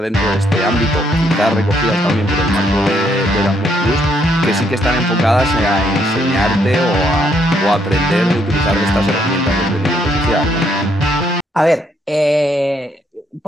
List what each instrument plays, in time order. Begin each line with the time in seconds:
0.14 distorted electric guitar G2, kick, ride
0.33 distorted electric guitar G2, ride
0.52 distorted electric guitar F3, snare, ride
0.73 distorted electric guitar D3, kick, ride
0.83 kick
0.93 kick, ride
1.12 distorted electric guitar E3, kick, ride
1.31 distorted electric guitar G2, snare, ride
1.52 distorted electric guitar G2, ride
1.71 distorted electric guitar D3, kick, ride
1.90 distorted electric guitar F3, ride
2.10 distorted electric guitar G2, snare, ride
2.28 distorted electric guitar D3, kick, ride
2.39 kick
2.48 distorted electric guitar G2, kick, ride
2.68 kick, ride
2.86 distorted electric guitar A2, snare, ride
3.07 distorted electric guitar C3, ride
3.26 distorted electric guitar G2, kick, crash
3.46 distorted electric guitar G2, ride
3.65 distorted electric guitar F3, snare, ride
3.85 distorted electric guitar D3, kick, ride
3.94 kick
4.04 kick, ride
4.24 distorted electric guitar E3, kick, ride
4.43 distorted electric guitar G2, snare, ride
4.62 distorted electric guitar G2, ride
4.81 distorted electric guitar D3, kick, ride
5.00 distorted electric guitar F3, ride
5.19 distorted electric guitar G2, snare, ride
5.39 distorted electric guitar D3, kick, ride
5.50 kick
5.59 distorted electric guitar G2, kick, ride
5.77 kick, ride
5.96 distorted electric guitar A2, snare, ride
6.16 distorted electric guitar C3, ride
6.35 distorted electric guitar G2, kick, crash
6.55 distorted electric guitar G2, ride
6.73 distorted electric guitar F3, snare, ride
6.94 distorted electric guitar D3, kick, ride
7.04 kick
7.13 kick, ride
7.32 distorted electric guitar E3, kick, ride
7.52 distorted electric guitar G2, snare, ride
7.73 distorted electric guitar G2, ride
7.92 distorted electric guitar D3, kick, ride
8.11 distorted electric guitar F3, ride
8.30 distorted electric guitar G2, snare, ride
8.50 distorted electric guitar D3, kick, ride
8.60 kick
8.70 distorted electric guitar G2, kick, ride
8.89 kick, ride
9.09 distorted electric guitar A2, snare, ride
9.28 distorted electric guitar C3, ride
9.46 distorted electric guitar G2, kick, crash
9.67 distorted electric guitar G2, ride
9.85 distorted electric guitar F3, snare, ride
10.05 distorted electric guitar D3, kick, ride
10.15 kick
10.24 kick, ride
10.43 distorted electric guitar E3, kick, ride
10.62 distorted electric guitar G2, snare, ride
10.83 distorted electric guitar G2, ride
11.01 distorted electric guitar D3, kick, ride
11.21 distorted electric guitar F3, ride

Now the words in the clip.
dentro de este ámbito, quizás recogidas también por el marco de, Erasmus Plus, que sí que están enfocadas a enseñarte o a, o a aprender de utilizar de estas herramientas de emprendimiento social, ¿no? A ver, eh,